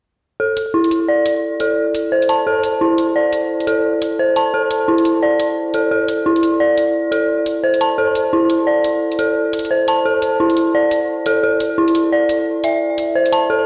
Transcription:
0.40 synth bell A4
0.57 closed hi-hat
0.74 synth bell E4
0.84 closed hi-hat
0.91 closed hi-hat
1.08 synth bell D5
1.26 closed hi-hat
1.60 synth bell A4, closed hi-hat
1.95 closed hi-hat
2.12 synth bell C5
2.22 closed hi-hat
2.29 synth bell A5, closed hi-hat
2.47 synth bell A4
2.63 closed hi-hat
2.81 synth bell E4
2.98 closed hi-hat
3.16 synth bell D5
3.33 closed hi-hat
3.60 closed hi-hat
3.67 synth bell A4, closed hi-hat
4.02 closed hi-hat
4.19 synth bell C5
4.36 synth bell A5, closed hi-hat
4.54 synth bell A4
4.71 closed hi-hat
4.88 synth bell E4
4.98 closed hi-hat
5.05 closed hi-hat
5.23 synth bell D5
5.40 closed hi-hat
5.74 synth bell A4, closed hi-hat
5.91 synth bell A4
6.08 closed hi-hat
6.26 synth bell E4
6.36 closed hi-hat
6.43 closed hi-hat
6.60 synth bell D5
6.78 closed hi-hat
7.12 synth bell A4, closed hi-hat
7.46 closed hi-hat
7.64 synth bell C5
7.74 closed hi-hat
7.81 synth bell A5, closed hi-hat
7.98 synth bell A4
8.15 closed hi-hat
8.33 synth bell E4
8.50 closed hi-hat
8.67 synth bell D5
8.84 closed hi-hat
9.12 closed hi-hat
9.19 synth bell A4, closed hi-hat
9.53 closed hi-hat
9.59 closed hi-hat
9.65 closed hi-hat
9.71 synth bell C5
9.88 synth bell A5, closed hi-hat
10.05 synth bell A4
10.22 closed hi-hat
10.40 synth bell E4
10.50 closed hi-hat
10.57 closed hi-hat
10.75 synth bell D5
10.91 closed hi-hat
11.26 synth bell A4, closed hi-hat
11.43 synth bell A4
11.60 closed hi-hat
11.78 synth bell E4
11.88 closed hi-hat
11.95 closed hi-hat
12.12 synth bell D5
12.29 closed hi-hat
12.64 synth bell E5, closed hi-hat
12.98 closed hi-hat
13.15 synth bell C5
13.26 closed hi-hat
13.32 synth bell A5, closed hi-hat
13.50 synth bell A4

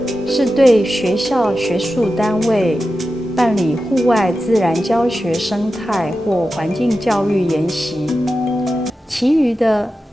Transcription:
Already playing: kalimba A4 B4 C5
0.08 kalimba G4, maracas
0.27 kalimba D4 G4 B4
0.47 kalimba G3 A4, maracas
0.67 kalimba D4, maracas
1.06 kalimba B4, maracas
1.25 kalimba D4 B4, maracas
1.44 kalimba G4
1.64 kalimba D4 A4, maracas
1.84 kalimba E3, maracas
2.03 kalimba E3 F#4 G4
2.22 kalimba F#4 A4, maracas
2.41 kalimba E4, maracas
2.60 kalimba B3 E4 G4
2.80 kalimba E3 F#4, maracas
3.00 kalimba B3, maracas
3.38 kalimba G4, maracas
3.58 kalimba B3 G4, maracas
3.77 kalimba E4
3.97 kalimba B3 F#4, maracas
4.16 kalimba G3, maracas
4.36 kalimba B4
4.55 kalimba A4, maracas
4.75 kalimba G4, maracas
5.14 kalimba G3, maracas
5.34 kalimba A4, maracas
5.73 kalimba A3, maracas
5.93 kalimba E5, maracas
6.13 kalimba A4
6.32 kalimba D5
6.51 kalimba D3, maracas
6.71 kalimba F#4
6.90 kalimba E4, maracas
7.10 kalimba D4, maracas
7.30 kalimba F#4
7.49 kalimba D3, maracas
7.68 kalimba B4, maracas
8.08 kalimba B3, maracas
8.27 kalimba F#5, maracas
8.47 kalimba B4
8.67 kalimba E5, maracas
8.86 kalimba G3, maracas

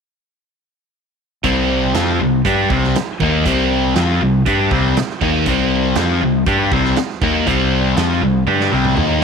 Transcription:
1.43 fingered electric bass C2, distorted electric guitar C3 G3 C4, kick, closed hi-hat
1.94 fingered electric bass F2, distorted electric guitar F3 C4 F4, snare, closed hi-hat
2.19 fingered electric bass C2, distorted electric guitar C3 G3
2.45 fingered electric bass G2, distorted electric guitar G3 D4 G4, kick, closed hi-hat
2.70 fingered electric bass C2, distorted electric guitar C3 G3 C4, kick
2.84 snare
2.95 snare, closed hi-hat
3.19 fingered electric bass D#2, distorted electric guitar D#3 A#3 D#4, kick
3.45 fingered electric bass C2, distorted electric guitar C3 G3 C4, kick, closed hi-hat
3.95 fingered electric bass F2, distorted electric guitar F3 C4 F4, snare, closed hi-hat
4.21 fingered electric bass C2, distorted electric guitar C3 G3
4.46 fingered electric bass G2, distorted electric guitar G3 D4 G4, kick, closed hi-hat
4.71 fingered electric bass C2, distorted electric guitar C3 G3 C4, kick
4.97 snare, closed hi-hat
5.10 snare
5.21 fingered electric bass D#2, distorted electric guitar D#3 A#3 D#4, kick
5.46 fingered electric bass C2, distorted electric guitar C3 G3, kick, closed hi-hat
5.50 distorted electric guitar C4
5.95 fingered electric bass F2, distorted electric guitar F3 C4 F4, snare, closed hi-hat
6.22 fingered electric bass C2, distorted electric guitar C3 G3
6.46 fingered electric bass G2, distorted electric guitar G3 D4 G4, kick, closed hi-hat
6.71 fingered electric bass C2, distorted electric guitar C3 G3 C4, kick
6.85 snare
6.96 snare, closed hi-hat
7.10 snare
7.21 fingered electric bass D#2, distorted electric guitar D#3 A#3 D#4, kick
7.46 fingered electric bass C2, distorted electric guitar C3 G3 C4, kick, closed hi-hat
7.96 fingered electric bass F2, distorted electric guitar F3 C4 F4, snare, closed hi-hat
8.21 fingered electric bass C2, distorted electric guitar C3 G3
8.46 fingered electric bass G2, distorted electric guitar G3 D4 G4, high tom
8.60 snare
8.71 fingered electric bass C2, distorted electric guitar C3 G3 C4
8.84 mid tom
8.97 fingered electric bass D#2, distorted electric guitar D#3 A#3 D#4, mid tom

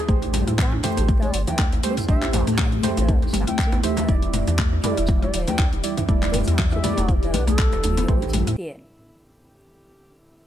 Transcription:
Already playing: bansuri G#4
0.08 sub bass A1, ambient pad A3 C4 G4, synth stab A3 G4 C5, synth pluck A3, kick, high conga, shaker
0.22 closed hi-hat, muted conga, djembe tone
0.33 synth pluck G3, mid tom, open hi-hat, djembe slap, high conga, shaker
0.47 sub bass A2, synth pluck E4, closed hi-hat, djembe tone, shaker
0.58 synth pluck E3, kick, clap, shaker
0.72 synth pluck E4, djembe tone
0.83 synth pluck E3, synth stab A3 G4 C5, mid tom, open hi-hat, djembe slap, high conga, shaker
0.97 sub bass A1, synth pluck A3, closed hi-hat, muted conga, djembe tone, shaker
1.09 kick, high conga, low conga, shaker
1.22 bansuri D5, closed hi-hat, djembe tone, high conga
1.33 sub bass G1, open hi-hat, muted conga, shaker
1.47 synth pluck E3, bansuri G5, closed hi-hat, djembe tone, low conga, shaker
1.59 synth pluck A3, kick, clap, djembe bass, shaker
1.72 sub bass A1, closed hi-hat, muted conga, djembe tone
1.83 synth pluck G3, synth stab A3 G4 C5, open hi-hat, shaker
1.97 synth pluck E4, closed hi-hat, mid tom, djembe tone, shaker
2.08 sub bass A1, synth pluck E3, synth stab A3 G4 C5, bansuri E5, kick, high conga, shaker
2.22 synth pluck E4, clap, closed hi-hat, muted conga, djembe tone
2.33 synth pluck E3, mid tom, open hi-hat, djembe slap, high conga, shaker
2.47 sub bass A2, synth pluck A3, closed hi-hat, djembe tone, shaker
2.58 kick, clap, shaker
2.72 closed hi-hat, djembe tone
2.83 synth stab A3 G4 C5, mid tom, open hi-hat, djembe slap, high conga, shaker
2.97 sub bass A1, synth pluck E3, closed hi-hat, muted conga, djembe tone, shaker
3.08 synth pluck A3, kick, djembe bass, shaker
3.22 closed hi-hat, djembe tone
3.33 sub bass G1, synth pluck G3, open hi-hat, muted conga, high conga, low conga, shaker
3.47 synth pluck E4, bansuri G5, closed hi-hat, djembe tone, high conga, shaker
3.58 synth pluck E3, kick, clap, shaker
3.72 sub bass A1, synth pluck E4, closed hi-hat, muted conga, djembe slap, djembe tone
3.83 synth pluck E3, synth stab A3 G4 C5, bansuri E5, open hi-hat, djembe bass, shaker
3.97 synth pluck A3, closed hi-hat, djembe slap, djembe tone, low conga, shaker
4.08 sub bass E1, ambient pad E3 B3 E4, synth stab G3 E4 D5, kick, high conga, shaker
4.22 closed hi-hat, muted conga, djembe tone
4.33 mid tom, open hi-hat, djembe slap, high conga, shaker
4.47 sub bass E2, synth pluck E3, closed hi-hat, djembe tone, shaker
4.59 synth pluck A3, kick, clap, muted conga, shaker
4.73 djembe tone
4.84 synth pluck G3, synth stab G3 E4 D5, mid tom, open hi-hat, djembe slap, high conga, shaker
4.97 sub bass E1, synth pluck E4, closed hi-hat, muted conga, djembe tone, shaker
5.08 synth pluck E3, kick, high conga, low conga, shaker
5.22 synth pluck E4, bansuri D5, closed hi-hat, high conga, djembe tone
5.34 sub bass D1, synth pluck E3, open hi-hat, muted conga, shaker
5.47 synth pluck A3, bansuri G5, closed hi-hat, djembe tone, low conga, shaker
5.59 kick, clap, djembe bass, shaker
5.72 sub bass E1, closed hi-hat, muted conga, djembe tone
5.84 synth stab G3 E4 D5, open hi-hat, shaker
5.97 synth pluck E3, closed hi-hat, mid tom, djembe tone, shaker
6.08 sub bass E1, synth stab G3 E4 D5, synth pluck A3, ambient pad D4, kick, high conga, shaker
6.22 clap, closed hi-hat, muted conga, djembe tone, low conga
6.33 synth pluck G3, mid tom, open hi-hat, djembe slap, high conga, shaker
6.47 sub bass E2, synth pluck E4, closed hi-hat, djembe tone, shaker
6.58 synth pluck E3, kick, clap, shaker
6.72 synth pluck E4, bansuri E5, closed hi-hat, djembe tone
6.83 synth pluck E3, synth stab G3 E4 D5, mid tom, open hi-hat, djembe slap, high conga, shaker
6.97 sub bass E1, synth pluck A3, closed hi-hat, muted conga, djembe tone, shaker
7.08 kick, djembe bass, shaker
7.23 closed hi-hat, djembe tone
7.33 sub bass B1, bansuri B4, open hi-hat, muted conga, high conga, low conga, shaker
7.47 synth pluck A3, bansuri A4, closed hi-hat, djembe tone, high conga, shaker
7.58 synth pluck A4, kick, clap, shaker
7.72 sub bass E1, closed hi-hat, muted conga, djembe slap, djembe tone
7.84 synth pluck A3, open hi-hat, djembe bass, shaker
7.97 synth pluck B3, closed hi-hat, djembe slap, djembe tone, low conga, shaker
8.08 sub bass A1, synth pluck A3, synth stab A3 G4 C5, kick, high conga, shaker
8.22 closed hi-hat, muted conga, djembe tone
8.33 synth pluck G3, mid tom, open hi-hat, djembe slap, high conga, shaker
8.47 sub bass A2, synth pluck E4, closed hi-hat, djembe tone, shaker

